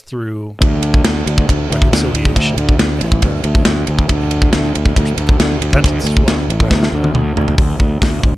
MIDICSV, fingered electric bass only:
0, 0, Header, 1, 2, 480
1, 0, Start_track
1, 0, Tempo, 435098
1, 674, Time_signature, 4, 2, 24, 8
1, 9205, End_track
2, 0, Start_track
2, 0, Title_t, "Fingered electric bass"
2, 0, Program_c, 0, 33
2, 671, Note_on_c, 0, 38, 97
2, 1112, Note_off_c, 0, 38, 0
2, 1161, Note_on_c, 0, 38, 94
2, 1377, Note_off_c, 0, 38, 0
2, 1393, Note_on_c, 0, 38, 93
2, 1613, Note_off_c, 0, 38, 0
2, 1646, Note_on_c, 0, 38, 88
2, 1860, Note_off_c, 0, 38, 0
2, 1879, Note_on_c, 0, 38, 90
2, 2096, Note_off_c, 0, 38, 0
2, 2121, Note_on_c, 0, 38, 96
2, 2337, Note_off_c, 0, 38, 0
2, 2358, Note_on_c, 0, 38, 87
2, 2575, Note_off_c, 0, 38, 0
2, 2606, Note_on_c, 0, 38, 98
2, 2819, Note_off_c, 0, 38, 0
2, 2831, Note_on_c, 0, 38, 92
2, 3051, Note_off_c, 0, 38, 0
2, 3071, Note_on_c, 0, 38, 94
2, 3291, Note_off_c, 0, 38, 0
2, 3320, Note_on_c, 0, 33, 87
2, 3536, Note_off_c, 0, 33, 0
2, 3560, Note_on_c, 0, 38, 91
2, 3776, Note_off_c, 0, 38, 0
2, 3791, Note_on_c, 0, 38, 90
2, 4011, Note_off_c, 0, 38, 0
2, 4036, Note_on_c, 0, 38, 98
2, 4253, Note_off_c, 0, 38, 0
2, 4282, Note_on_c, 0, 38, 97
2, 4496, Note_off_c, 0, 38, 0
2, 4521, Note_on_c, 0, 38, 97
2, 4955, Note_off_c, 0, 38, 0
2, 5011, Note_on_c, 0, 38, 95
2, 5221, Note_off_c, 0, 38, 0
2, 5246, Note_on_c, 0, 38, 94
2, 5458, Note_off_c, 0, 38, 0
2, 5478, Note_on_c, 0, 38, 90
2, 5694, Note_off_c, 0, 38, 0
2, 5699, Note_on_c, 0, 38, 88
2, 5924, Note_off_c, 0, 38, 0
2, 5952, Note_on_c, 0, 38, 99
2, 6170, Note_off_c, 0, 38, 0
2, 6179, Note_on_c, 0, 38, 94
2, 6403, Note_off_c, 0, 38, 0
2, 6444, Note_on_c, 0, 38, 95
2, 6652, Note_off_c, 0, 38, 0
2, 6658, Note_on_c, 0, 38, 85
2, 6883, Note_off_c, 0, 38, 0
2, 6913, Note_on_c, 0, 38, 92
2, 7131, Note_off_c, 0, 38, 0
2, 7153, Note_on_c, 0, 33, 91
2, 7371, Note_off_c, 0, 33, 0
2, 7399, Note_on_c, 0, 38, 87
2, 7615, Note_off_c, 0, 38, 0
2, 7636, Note_on_c, 0, 38, 88
2, 7853, Note_off_c, 0, 38, 0
2, 7875, Note_on_c, 0, 38, 96
2, 8093, Note_off_c, 0, 38, 0
2, 8118, Note_on_c, 0, 38, 94
2, 8335, Note_off_c, 0, 38, 0
2, 8364, Note_on_c, 0, 38, 92
2, 8549, Note_off_c, 0, 38, 0
2, 8593, Note_on_c, 0, 38, 79
2, 8782, Note_off_c, 0, 38, 0
2, 8850, Note_on_c, 0, 38, 89
2, 9033, Note_off_c, 0, 38, 0
2, 9090, Note_on_c, 0, 38, 88
2, 9205, Note_off_c, 0, 38, 0
2, 9205, End_track
0, 0, End_of_file